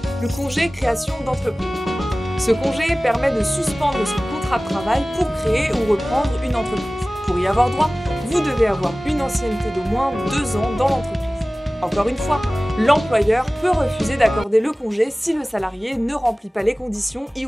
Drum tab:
RD |----------------|xxx-x-x-x-x-x-x-|xxx-x-x-x-x-x-x-|xxx-x-x-x-xxx-x-|
HH |x-x-x-x-x-x-----|----------------|--------------o-|p---------------|
SD |---oo-------oooo|---oo-------o--o|---oo-------oo-o|----o-------oo-o|
BD |o-o---o-o-o-----|o-o---o-o-o-----|o-o---o-o-o-----|o-o---o-o-o---o-|

RD |xxx-x-x-x-xx----|xxx-x-x-x-x-x-x-|xxx-x-x-x-x-x-x-|
HH |----------------|----------------|----------------|
SD |---oo----------o|----o-------oo-o|---oo-------o---|
BD |--o---o-o-o-----|o-o---o-o-o-----|o-o---o-o-o-----|